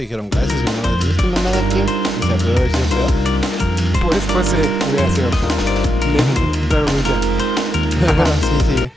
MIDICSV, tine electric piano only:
0, 0, Header, 1, 2, 480
1, 0, Start_track
1, 0, Key_signature, -3, "minor"
1, 0, Tempo, 344828
1, 454, Time_signature, 4, 2, 24, 8
1, 12316, End_track
2, 0, Start_track
2, 0, Title_t, "Tine electric piano"
2, 0, Program_c, 0, 4
2, 436, Note_on_c, 0, 55, 73
2, 446, Note_on_c, 0, 62, 66
2, 454, Note_on_c, 0, 63, 66
2, 465, Note_on_c, 0, 65, 65
2, 475, Note_on_c, 0, 70, 81
2, 696, Control_c, 0, 64, 127
2, 2097, Note_off_c, 0, 55, 0
2, 2102, Note_off_c, 0, 62, 0
2, 2106, Note_off_c, 0, 63, 0
2, 2112, Note_off_c, 0, 65, 0
2, 2116, Note_off_c, 0, 70, 0
2, 2126, Note_on_c, 0, 55, 87
2, 2130, Note_on_c, 0, 62, 81
2, 2136, Note_on_c, 0, 63, 78
2, 2141, Note_on_c, 0, 65, 81
2, 2146, Note_on_c, 0, 70, 97
2, 2342, Note_off_c, 0, 55, 0
2, 2344, Note_off_c, 0, 62, 0
2, 2347, Note_off_c, 0, 63, 0
2, 2349, Note_off_c, 0, 65, 0
2, 2352, Note_off_c, 0, 70, 0
2, 2359, Note_on_c, 0, 55, 73
2, 2367, Note_on_c, 0, 62, 65
2, 2376, Note_on_c, 0, 63, 67
2, 2388, Note_on_c, 0, 65, 66
2, 2396, Note_on_c, 0, 70, 80
2, 4018, Note_off_c, 0, 55, 0
2, 4022, Note_off_c, 0, 62, 0
2, 4027, Note_off_c, 0, 63, 0
2, 4033, Note_off_c, 0, 65, 0
2, 4037, Note_off_c, 0, 70, 0
2, 4043, Note_on_c, 0, 55, 88
2, 4049, Note_on_c, 0, 62, 79
2, 4054, Note_on_c, 0, 63, 83
2, 4060, Note_on_c, 0, 65, 80
2, 4063, Note_on_c, 0, 70, 95
2, 4260, Note_off_c, 0, 55, 0
2, 4263, Note_off_c, 0, 62, 0
2, 4266, Note_off_c, 0, 63, 0
2, 4269, Note_off_c, 0, 65, 0
2, 4270, Note_off_c, 0, 70, 0
2, 4274, Note_on_c, 0, 55, 74
2, 4286, Note_on_c, 0, 62, 67
2, 4294, Note_on_c, 0, 63, 67
2, 4304, Note_on_c, 0, 65, 65
2, 4314, Note_on_c, 0, 70, 81
2, 5936, Note_off_c, 0, 55, 0
2, 5942, Note_off_c, 0, 62, 0
2, 5946, Note_off_c, 0, 63, 0
2, 5951, Note_off_c, 0, 65, 0
2, 5956, Note_off_c, 0, 70, 0
2, 5965, Note_on_c, 0, 55, 91
2, 5969, Note_on_c, 0, 62, 81
2, 5974, Note_on_c, 0, 63, 79
2, 5980, Note_on_c, 0, 65, 84
2, 5986, Note_on_c, 0, 70, 99
2, 6182, Note_off_c, 0, 55, 0
2, 6183, Note_off_c, 0, 62, 0
2, 6186, Note_off_c, 0, 63, 0
2, 6189, Note_off_c, 0, 65, 0
2, 6192, Note_off_c, 0, 70, 0
2, 6197, Note_on_c, 0, 55, 75
2, 6206, Note_on_c, 0, 62, 67
2, 6217, Note_on_c, 0, 63, 66
2, 6226, Note_on_c, 0, 65, 68
2, 6236, Note_on_c, 0, 70, 80
2, 7504, Note_off_c, 0, 55, 0
2, 7509, Note_off_c, 0, 62, 0
2, 7514, Note_off_c, 0, 63, 0
2, 7519, Note_off_c, 0, 65, 0
2, 7524, Note_off_c, 0, 70, 0
2, 7531, Note_on_c, 0, 55, 85
2, 7536, Note_on_c, 0, 62, 76
2, 7541, Note_on_c, 0, 63, 78
2, 7545, Note_on_c, 0, 65, 76
2, 7551, Note_on_c, 0, 70, 94
2, 7863, Note_off_c, 0, 55, 0
2, 7865, Note_off_c, 0, 62, 0
2, 7868, Note_off_c, 0, 63, 0
2, 7870, Note_off_c, 0, 65, 0
2, 7873, Note_off_c, 0, 70, 0
2, 7884, Note_on_c, 0, 55, 87
2, 7888, Note_on_c, 0, 62, 78
2, 7894, Note_on_c, 0, 63, 78
2, 7898, Note_on_c, 0, 65, 81
2, 7903, Note_on_c, 0, 72, 92
2, 8101, Note_off_c, 0, 55, 0
2, 8103, Note_off_c, 0, 62, 0
2, 8106, Note_off_c, 0, 63, 0
2, 8108, Note_off_c, 0, 65, 0
2, 8110, Note_off_c, 0, 72, 0
2, 8115, Note_on_c, 0, 56, 72
2, 8124, Note_on_c, 0, 60, 67
2, 8134, Note_on_c, 0, 63, 66
2, 8146, Note_on_c, 0, 65, 67
2, 8149, Control_c, 0, 64, 0
2, 8154, Note_on_c, 0, 70, 79
2, 8384, Control_c, 0, 64, 127
2, 9776, Note_off_c, 0, 56, 0
2, 9781, Note_off_c, 0, 60, 0
2, 9786, Note_off_c, 0, 63, 0
2, 9792, Note_off_c, 0, 65, 0
2, 9796, Note_off_c, 0, 70, 0
2, 9805, Note_on_c, 0, 56, 90
2, 9809, Note_on_c, 0, 60, 80
2, 9813, Note_on_c, 0, 63, 79
2, 9818, Note_on_c, 0, 65, 83
2, 9825, Note_on_c, 0, 70, 96
2, 10018, Note_off_c, 0, 56, 0
2, 10023, Note_off_c, 0, 60, 0
2, 10025, Note_off_c, 0, 63, 0
2, 10028, Note_off_c, 0, 65, 0
2, 10031, Note_off_c, 0, 70, 0
2, 10035, Note_on_c, 0, 56, 74
2, 10044, Note_on_c, 0, 60, 69
2, 10055, Note_on_c, 0, 63, 69
2, 10064, Note_on_c, 0, 65, 70
2, 10075, Note_on_c, 0, 70, 82
2, 11696, Note_off_c, 0, 56, 0
2, 11701, Note_off_c, 0, 60, 0
2, 11706, Note_off_c, 0, 63, 0
2, 11711, Note_off_c, 0, 65, 0
2, 11717, Note_off_c, 0, 70, 0
2, 11719, Note_on_c, 0, 56, 89
2, 11724, Note_on_c, 0, 60, 82
2, 11729, Note_on_c, 0, 63, 84
2, 11732, Note_on_c, 0, 65, 81
2, 11737, Note_on_c, 0, 70, 98
2, 11934, Note_off_c, 0, 56, 0
2, 11941, Note_off_c, 0, 60, 0
2, 11943, Note_off_c, 0, 63, 0
2, 11945, Note_off_c, 0, 65, 0
2, 11947, Note_off_c, 0, 70, 0
2, 11951, Note_on_c, 0, 56, 75
2, 11962, Note_on_c, 0, 60, 69
2, 11971, Note_on_c, 0, 63, 71
2, 11981, Note_on_c, 0, 65, 70
2, 11990, Note_on_c, 0, 70, 82
2, 12316, Note_off_c, 0, 56, 0
2, 12316, Note_off_c, 0, 60, 0
2, 12316, Note_off_c, 0, 63, 0
2, 12316, Note_off_c, 0, 65, 0
2, 12316, Note_off_c, 0, 70, 0
2, 12316, End_track
0, 0, End_of_file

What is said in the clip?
dijeron gracias, ¿no? ¿Y esta mamada qué? O sea, puede haber sido peor. Pues, pues sí, hubiera sido peor. Pero pues ya. Ajá. Bueno, sí, sigue.